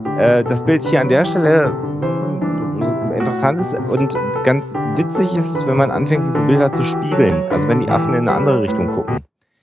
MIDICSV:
0, 0, Header, 1, 2, 480
1, 0, Start_track
1, 0, Key_signature, 1, "major"
1, 0, Tempo, 785340
1, 37, Time_signature, 4, 2, 24, 8
1, 5610, End_track
2, 0, Start_track
2, 0, Title_t, "Grand piano"
2, 0, Program_c, 0, 0
2, 31, Note_on_c, 0, 67, 84
2, 36, Note_on_c, 0, 50, 66
2, 155, Note_off_c, 0, 50, 0
2, 155, Note_on_c, 0, 48, 61
2, 184, Note_off_c, 0, 67, 0
2, 275, Note_off_c, 0, 48, 0
2, 277, Note_on_c, 0, 47, 64
2, 279, Note_on_c, 0, 69, 77
2, 396, Note_off_c, 0, 47, 0
2, 398, Note_on_c, 0, 48, 63
2, 430, Note_off_c, 0, 69, 0
2, 516, Note_on_c, 0, 50, 65
2, 517, Note_off_c, 0, 48, 0
2, 523, Note_on_c, 0, 71, 80
2, 633, Note_on_c, 0, 54, 69
2, 636, Note_off_c, 0, 50, 0
2, 672, Note_off_c, 0, 71, 0
2, 755, Note_off_c, 0, 54, 0
2, 755, Note_on_c, 0, 52, 68
2, 757, Note_on_c, 0, 67, 79
2, 876, Note_off_c, 0, 52, 0
2, 877, Note_on_c, 0, 50, 71
2, 908, Note_off_c, 0, 67, 0
2, 997, Note_off_c, 0, 50, 0
2, 1002, Note_on_c, 0, 69, 81
2, 1005, Note_on_c, 0, 48, 71
2, 1119, Note_on_c, 0, 50, 66
2, 1121, Note_off_c, 0, 48, 0
2, 1152, Note_off_c, 0, 69, 0
2, 1237, Note_on_c, 0, 52, 72
2, 1237, Note_on_c, 0, 72, 88
2, 1239, Note_off_c, 0, 50, 0
2, 1353, Note_on_c, 0, 54, 65
2, 1357, Note_off_c, 0, 52, 0
2, 1388, Note_off_c, 0, 72, 0
2, 1475, Note_off_c, 0, 54, 0
2, 1475, Note_on_c, 0, 52, 69
2, 1477, Note_on_c, 0, 62, 76
2, 1596, Note_off_c, 0, 52, 0
2, 1602, Note_on_c, 0, 50, 65
2, 1628, Note_off_c, 0, 62, 0
2, 1719, Note_on_c, 0, 48, 64
2, 1719, Note_on_c, 0, 64, 76
2, 1720, Note_off_c, 0, 50, 0
2, 1838, Note_off_c, 0, 48, 0
2, 1843, Note_on_c, 0, 47, 69
2, 1870, Note_off_c, 0, 64, 0
2, 1956, Note_on_c, 0, 45, 76
2, 1957, Note_on_c, 0, 66, 90
2, 1960, Note_off_c, 0, 47, 0
2, 2107, Note_off_c, 0, 45, 0
2, 2108, Note_off_c, 0, 66, 0
2, 2192, Note_on_c, 0, 47, 59
2, 2192, Note_on_c, 0, 67, 77
2, 2310, Note_on_c, 0, 48, 71
2, 2315, Note_off_c, 0, 47, 0
2, 2344, Note_off_c, 0, 67, 0
2, 2426, Note_on_c, 0, 69, 80
2, 2537, Note_on_c, 0, 71, 90
2, 2551, Note_off_c, 0, 69, 0
2, 2661, Note_on_c, 0, 69, 82
2, 2667, Note_off_c, 0, 71, 0
2, 2817, Note_off_c, 0, 69, 0
2, 2899, Note_off_c, 0, 48, 0
2, 2900, Note_on_c, 0, 67, 85
2, 2902, Note_on_c, 0, 50, 73
2, 3025, Note_on_c, 0, 52, 67
2, 3029, Note_off_c, 0, 50, 0
2, 3056, Note_off_c, 0, 67, 0
2, 3148, Note_on_c, 0, 69, 86
2, 3151, Note_off_c, 0, 52, 0
2, 3154, Note_on_c, 0, 54, 71
2, 3276, Note_off_c, 0, 54, 0
2, 3277, Note_on_c, 0, 52, 70
2, 3302, Note_off_c, 0, 69, 0
2, 3390, Note_on_c, 0, 50, 70
2, 3393, Note_on_c, 0, 71, 80
2, 3397, Note_off_c, 0, 52, 0
2, 3513, Note_off_c, 0, 50, 0
2, 3517, Note_on_c, 0, 48, 68
2, 3637, Note_off_c, 0, 48, 0
2, 3638, Note_on_c, 0, 50, 69
2, 3756, Note_on_c, 0, 52, 77
2, 3757, Note_off_c, 0, 50, 0
2, 3863, Note_off_c, 0, 71, 0
2, 3875, Note_off_c, 0, 52, 0
2, 3881, Note_on_c, 0, 50, 98
2, 3881, Note_on_c, 0, 69, 82
2, 3998, Note_off_c, 0, 69, 0
2, 3999, Note_on_c, 0, 67, 71
2, 4029, Note_off_c, 0, 50, 0
2, 4112, Note_on_c, 0, 52, 85
2, 4112, Note_on_c, 0, 66, 71
2, 4116, Note_off_c, 0, 67, 0
2, 4232, Note_off_c, 0, 66, 0
2, 4233, Note_on_c, 0, 67, 76
2, 4263, Note_off_c, 0, 52, 0
2, 4349, Note_on_c, 0, 54, 94
2, 4352, Note_off_c, 0, 67, 0
2, 4352, Note_on_c, 0, 69, 78
2, 4471, Note_off_c, 0, 69, 0
2, 4473, Note_on_c, 0, 73, 80
2, 4500, Note_off_c, 0, 54, 0
2, 4587, Note_on_c, 0, 71, 74
2, 4591, Note_off_c, 0, 73, 0
2, 4591, Note_on_c, 0, 50, 96
2, 4708, Note_off_c, 0, 71, 0
2, 4712, Note_on_c, 0, 69, 75
2, 4741, Note_off_c, 0, 50, 0
2, 4822, Note_on_c, 0, 52, 94
2, 4822, Note_on_c, 0, 67, 75
2, 4831, Note_off_c, 0, 69, 0
2, 4943, Note_on_c, 0, 69, 67
2, 4945, Note_off_c, 0, 67, 0
2, 4975, Note_off_c, 0, 52, 0
2, 5061, Note_on_c, 0, 55, 96
2, 5062, Note_on_c, 0, 71, 81
2, 5065, Note_off_c, 0, 69, 0
2, 5184, Note_on_c, 0, 73, 72
2, 5185, Note_off_c, 0, 71, 0
2, 5214, Note_off_c, 0, 55, 0
2, 5304, Note_on_c, 0, 45, 85
2, 5306, Note_off_c, 0, 73, 0
2, 5306, Note_on_c, 0, 71, 75
2, 5427, Note_off_c, 0, 71, 0
2, 5428, Note_on_c, 0, 69, 66
2, 5456, Note_off_c, 0, 45, 0
2, 5546, Note_on_c, 0, 67, 69
2, 5548, Note_off_c, 0, 69, 0
2, 5549, Note_on_c, 0, 47, 88
2, 5610, Note_off_c, 0, 47, 0
2, 5610, Note_off_c, 0, 67, 0
2, 5610, End_track
0, 0, End_of_file